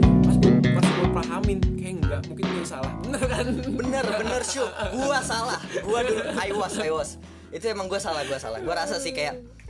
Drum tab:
HH |xxxxx-xxx-xxxxxx|xxxxx-xxx-xxxxxx|xxxxxxxxx-xxxxxx|
SD |----o-------o---|----o-------o---|----o---o---o---|
BD |o------oo-o-----|o-------o-------|o------oo-o-----|